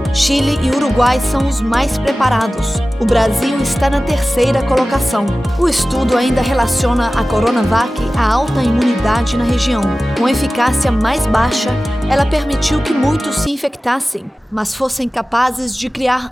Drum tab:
HH |xxxxxxxxxxxxxxxx|xxxxxxxxxxxxxxxx|xxxxxxxxxxxxxxxx|xxxxxxxxxxxxxxxx|
SD |----o-------o---|----o-------o---|----o-------o---|----o-------o---|
BD |o-----o-o-------|o-----o-o-------|o-----o-o-------|o-----o-o-------|

HH |xxxxxxxxxxxxxxxx|
SD |----o-------o---|
BD |o-----o-o-------|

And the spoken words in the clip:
Chile e Uruguai são os mais preparados. O Brasil está na terceira colocação. O estudo ainda relaciona a Coronavac à alta imunidade na região. Com eficácia mais baixa, ela permitiu que muitos se infectassem, mas fossem capazes de criar